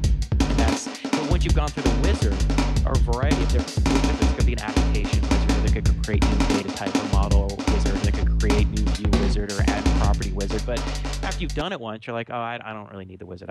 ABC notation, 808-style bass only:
X:1
M:4/4
L:1/8
Q:"Swing 16ths" 1/4=165
K:Clyd
V:1 name="808-style bass" clef=bass
G,,, z G,,, D,, z3 G,,, | G,,, z G,,, D,, z G,,,3- | G,,, z G,,, D,, z G,,, B,,, B,,, | A,,, z A,,, E,,, z A,,,3- |
A,,, z A,,, E,,, z3 A,,, | A,,, z A,,, E,,, z A,,,3- | A,,, z A,,, E,,, z2 A,,,2 | G,,,8 |]